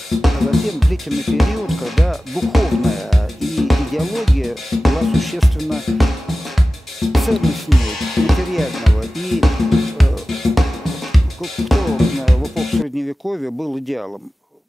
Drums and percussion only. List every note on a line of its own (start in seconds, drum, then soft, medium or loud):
0.12 closed hi-hat soft
0.12 high conga medium
0.24 kick loud
0.24 snare loud
0.24 closed hi-hat medium
0.24 muted conga soft
0.41 closed hi-hat soft
0.41 high conga medium
0.53 open hi-hat medium
0.53 high conga medium
0.53 low conga medium
0.70 closed hi-hat soft
0.82 kick loud
0.82 closed hi-hat medium
0.99 closed hi-hat medium
1.11 open hi-hat medium
1.11 high conga soft
1.27 closed hi-hat soft
1.27 high conga medium
1.40 kick loud
1.40 snare loud
1.40 closed hi-hat medium
1.40 muted conga soft
1.56 closed hi-hat soft
1.56 muted conga soft
1.69 open hi-hat medium
1.69 low conga medium
1.85 snare soft
1.85 closed hi-hat medium
1.98 kick loud
1.98 closed hi-hat medium
2.14 closed hi-hat soft
2.27 open hi-hat medium
2.42 closed hi-hat soft
2.42 high conga medium
2.55 kick loud
2.55 snare loud
2.55 closed hi-hat medium
2.71 closed hi-hat soft
2.71 muted conga soft
2.71 high conga medium
2.84 open hi-hat medium
2.84 high conga medium
2.84 low conga medium
3.00 closed hi-hat soft
3.13 kick loud
3.13 closed hi-hat medium
3.29 closed hi-hat medium
3.29 muted conga soft
3.41 open hi-hat medium
3.41 high conga medium
3.57 closed hi-hat soft
3.57 high conga medium
3.70 kick loud
3.70 snare medium
3.70 closed hi-hat medium
3.70 muted conga soft
3.86 closed hi-hat soft
3.86 muted conga soft
3.99 open hi-hat medium
3.99 low conga medium
4.15 snare soft
4.15 closed hi-hat medium
4.27 kick loud
4.27 closed hi-hat medium
4.27 muted conga soft
4.44 closed hi-hat soft
4.44 muted conga soft
4.57 open hi-hat medium
4.72 closed hi-hat soft
4.72 high conga medium
4.85 kick loud
4.85 snare loud
4.85 closed hi-hat soft
5.01 closed hi-hat soft
5.01 muted conga soft
5.01 high conga medium
5.14 open hi-hat medium
5.14 high conga medium
5.14 low conga medium
5.30 closed hi-hat soft
5.43 kick loud
5.43 closed hi-hat medium
5.43 muted conga soft
5.60 closed hi-hat medium
5.71 open hi-hat medium
5.71 high conga medium
5.88 closed hi-hat soft
5.88 high conga medium
6.00 kick loud
6.00 snare loud
6.00 closed hi-hat medium
6.17 closed hi-hat soft
6.29 open hi-hat medium
6.29 low conga medium
6.45 snare soft
6.45 closed hi-hat soft
6.58 kick medium
6.58 closed hi-hat medium
6.74 closed hi-hat soft
6.87 open hi-hat medium
7.02 closed hi-hat soft
7.02 high conga medium
7.15 kick loud
7.15 snare loud
7.15 closed hi-hat soft
7.15 muted conga soft
7.31 closed hi-hat soft
7.31 high conga medium
7.43 open hi-hat medium
7.43 high conga medium
7.43 low conga medium
7.60 closed hi-hat soft
7.72 kick loud
7.72 crash loud
7.72 muted conga soft
7.89 closed hi-hat medium
8.01 open hi-hat medium
8.01 high conga medium
8.17 closed hi-hat soft
8.17 high conga medium
8.29 kick loud
8.29 snare loud
8.29 closed hi-hat medium
8.45 closed hi-hat medium
8.58 open hi-hat medium
8.58 low conga medium
8.74 snare soft
8.74 closed hi-hat medium
8.86 kick loud
8.86 closed hi-hat medium
8.86 muted conga soft
9.02 closed hi-hat medium
9.02 muted conga soft
9.15 open hi-hat medium
9.31 closed hi-hat soft
9.31 high conga medium
9.43 kick loud
9.43 snare loud
9.43 closed hi-hat medium
9.60 closed hi-hat medium
9.60 high conga medium
9.71 open hi-hat medium
9.71 high conga loud
9.71 low conga medium
9.88 closed hi-hat soft
10.00 kick loud
10.00 closed hi-hat medium
10.17 closed hi-hat medium
10.29 open hi-hat medium
10.29 high conga medium
10.45 closed hi-hat soft
10.45 high conga medium
10.57 kick loud
10.57 snare loud
10.57 closed hi-hat medium
10.57 muted conga soft
10.74 closed hi-hat soft
10.74 muted conga soft
10.85 open hi-hat medium
10.85 low conga medium
11.02 snare soft
11.02 closed hi-hat medium
11.14 kick loud
11.14 closed hi-hat medium
11.14 muted conga soft
11.30 closed hi-hat soft
11.43 open hi-hat medium
11.58 closed hi-hat medium
11.58 high conga medium
11.71 kick loud
11.71 snare loud
11.71 closed hi-hat medium
11.87 closed hi-hat medium
11.87 muted conga soft
11.87 high conga medium
11.99 open hi-hat medium
11.99 high conga medium
11.99 low conga medium
12.16 closed hi-hat soft
12.28 kick loud
12.28 closed hi-hat medium
12.28 muted conga soft
12.44 closed hi-hat medium
12.44 muted conga soft
12.56 open hi-hat medium
12.56 high conga medium
12.72 closed hi-hat soft
12.72 high conga medium